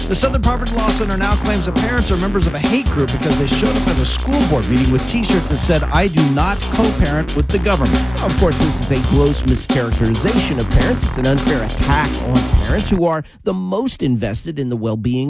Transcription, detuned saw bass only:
Already playing: E1
0.22 B1
0.43 E1
1.32 B1
1.98 E1
2.42 B1
2.86 E2
3.08 B1
3.30 D1
3.52 E1
3.97 B1
4.85 F#1
5.51 B1
5.95 F#1
6.39 F#1
6.61 B1
7.27 F#1
7.49 B1
8.38 F#1
9.04 B1
9.48 F#1
9.92 F#1
10.14 B1
10.48 D#2
10.58 F#1
10.80 F#1
11.02 E1
11.91 B1
12.57 E1

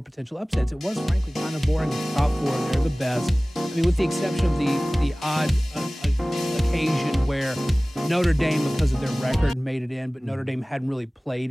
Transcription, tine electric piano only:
0.53 D#3 G#3 A#3 C4 F#4
0.96 D#3 G#3 A#3 C4 F#4
1.35 D#3 G#3 A#3 C4 F#4
1.78 D#3 G#3 A#3 C4 F#4
2.18 D#3 G#3 A#3 C4 F#4
2.45 D#3 G#3 A#3 C4 F#4
2.73 D#3 F#3 A#3 C#4 F4
3.15 D#3 F#3 A#3 C#4 F4
3.55 D#3 F#3 A#3 C#4 F4
3.98 D#3 F#3 A#3 C#4 F4
4.38 D#3 F#3 A#3 C#4 F4
4.65 D#3 F3 A#3 C4 F4
4.93 D#3 F3 A#3 C4 F4
5.36 D#3 F3 A#3 C4 F4
5.76 D#3 F3 A#3 C4 F4
6.18 D#3 F3 A#3 C4 F4
6.58 D#3 F3 A#3 C4 F4
6.86 C#3 G#3 A#3 C4 F4
7.13 C#3 G#3 A#3 C4 F4
7.56 C#3 G#3 A#3 C4 F4
7.96 C#3 G#3 A#3 C4 F4
8.39 C#3 G#3 A#3 C4 F4
8.94 C#3 G#3 A#3 C4 G#4
9.33 D#3 G#3 A#3 C4 F#4

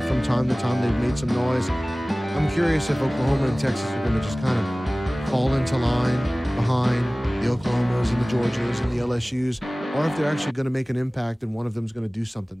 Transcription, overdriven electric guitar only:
0.10 D3 A3 D4
0.30 D3 A3
0.49 G3 D4 G4
0.88 D3 A3 D4
1.08 D3 A3
1.28 F#3 C#4 F#4
1.67 E3 B3 E4
2.07 G3 D4 G4
2.88 D3 A3 D4
3.27 D3 A3 D4
3.47 D3 A3
3.66 G3 D4 G4
4.05 D3 A3 D4
4.27 D3 A3
4.47 F#3 C#4 F#4
4.86 G3 D4 G4
5.06 D3 A3 D4
5.27 D3 A3
5.46 E3 B3 E4
5.85 D3 A3 D4
6.25 E3 B3 E4
6.44 G2 D3 G3
6.65 G2 D3
6.84 C3 G3 C4
7.24 G2 D3 G3
7.45 G2 D3
7.64 B2 F#3 B3
8.04 A2 E3 A3
8.42 C3 G3 C4
9.62 G2 D3 G3 B3 D4
9.81 G2 D3 G3 B3 D4
10.01 G2 D3 G3 B3 D4
10.22 G2 D3 G3 B3 D4
10.41 G2 D3 G3 B3 D4

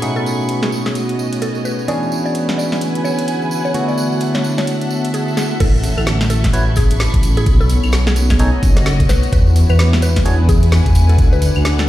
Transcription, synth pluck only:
0.16 A4
0.63 G#4
0.86 G#4
1.42 A4
1.65 B4
1.88 D5
2.26 D5
2.58 D5
3.04 C#5
3.65 C#5
3.88 D5
4.35 C#5
4.58 C#5
5.14 G#4
5.37 G#4
5.60 A4
5.97 A4
6.30 A4
6.77 G#4
7.37 G#4
7.61 A4
8.07 G#4
8.30 G#4
8.86 A4
9.09 B4
9.33 B4
9.70 B4
10.03 B4
10.49 G#4
11.09 A4
11.33 B4
11.79 A4

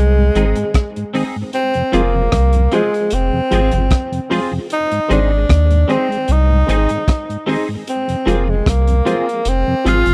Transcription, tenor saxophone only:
Already playing: G#3
1.54 C4
1.94 A#3
2.74 G#3
3.14 C4
4.73 D#4
5.12 D4
5.91 C4
6.32 D#4
7.89 C4
8.28 A#3
8.50 G#3
8.69 A#3
9.49 C4
9.88 F4

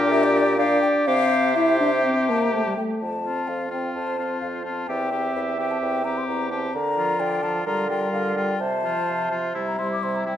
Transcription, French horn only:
Already playing: D4
0.59 D4
1.07 C4
1.56 E4
1.80 D4
2.04 C4
2.29 A#3
2.54 A3
2.67 G3
2.77 A3
3.25 C4
3.72 C4
4.19 C4
4.65 C4
4.89 C4
5.12 C4
5.58 C4
6.05 C4
6.51 C4
6.97 F3
7.43 F3
7.66 G3
7.89 G3
8.36 G3
8.84 F3
9.32 F3
9.56 G3
9.80 G3
10.27 G3

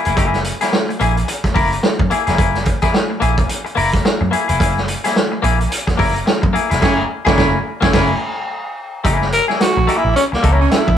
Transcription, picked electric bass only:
0.07 F1
0.17 F#1
1.01 A#1
1.56 F#1
2.00 F#2
2.28 F1
2.39 F#1
3.22 A#1
3.78 F#1
4.21 F#2
4.50 F1
4.60 F#1
5.44 A#1
5.99 F#1
6.43 F#2
6.72 F1
6.82 F#1
7.27 F#1
7.38 F#1
7.83 F#1
7.94 F#1
9.05 F#1
9.77 A#1
10.05 A#1
10.33 muted picked electric bass stroke
10.44 C#2
10.71 muted picked electric bass stroke
10.88 A#1

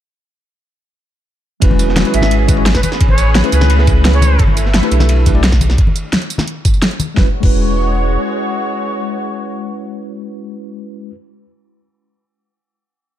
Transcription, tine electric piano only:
1.60 G#3 C#4 E4 F#4 B4
2.04 G#3 C#4 E4 F#4 B4
2.48 G#3 C#4 E4 F#4 B4
2.56 G#3 C#4 E4 F#4 C#5
3.43 A3 C#4 E4 G#4 B4
3.77 A3 C#4 E4 G#4 B4
4.81 A3 D4 E4 G4 B4
5.26 A3 D4 E4 G4 B4
5.34 A3 D4 E4 G4 D5
7.14 G#3 C#4 E4 F#4
7.19 B4
7.40 G#3 C#4 E4 F#4
7.45 B4

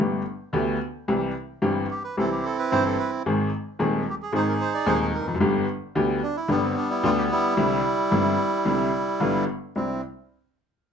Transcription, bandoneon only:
1.91 G4
2.04 B4
2.18 C4 E4 A4
2.32 G4
2.45 A4
2.59 B4
2.72 C5
2.86 A4
2.99 B4
4.10 G4
4.22 G#4
4.35 D#4 G#4 C5
4.48 A#4
4.61 C5
4.74 D5
4.87 C5
5.01 G#4
5.14 A#4
6.22 D4
6.37 E4
6.50 G3 B3 D4
6.63 C4
6.77 D4
6.91 E4
7.04 F4
7.18 G4
7.32 G3 E4
9.77 C4

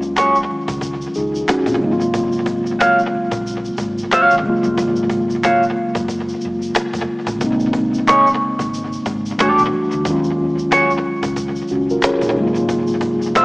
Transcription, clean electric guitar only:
0.16 F#4 G#4 C#5
2.79 F#4 C#5 F5
4.12 F#4 C#5 F5
5.44 F#4 C#5 F5
8.07 D#4 G#4 C#5
9.40 G4 A4 D5
10.71 F#4 G#4 C#5
13.35 F#4 C#5 F5

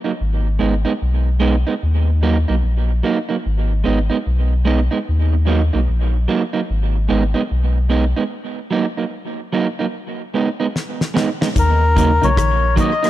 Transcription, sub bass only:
0.21 G#1
0.61 G#1
1.02 B1
1.83 D#2
2.50 B1
2.64 A#1
3.46 G#1
3.87 G#1
4.27 B1
5.09 D#2
5.74 B1
5.89 A#1
6.70 G#1
7.11 G#1
7.51 B1
11.57 D#2
12.23 B1
12.38 A#1

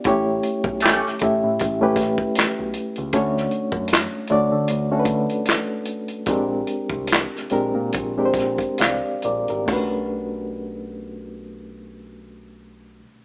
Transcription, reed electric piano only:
0.06 A3 C#4 E4 G4 C#5
1.21 A3 C#4 E4 G4 E5
1.81 A3 C#4 E4 G4 B4
3.14 A3 C#4 D4 F#4 C#5
4.30 A3 D4 F#4 C#5 D5
4.91 A3 C#4 D4 F#4 A4
4.99 B4
6.28 G#3 C4 D4 G4 A#4
7.51 G#3 C4 D4 G4 A#4
8.17 G#3 C4 D4 G4 A#4
8.26 C5
8.80 D5 F5
9.25 A#4 D5
9.50 G4 A#4
9.66 A3 C#4 D4
9.71 F#4 B4

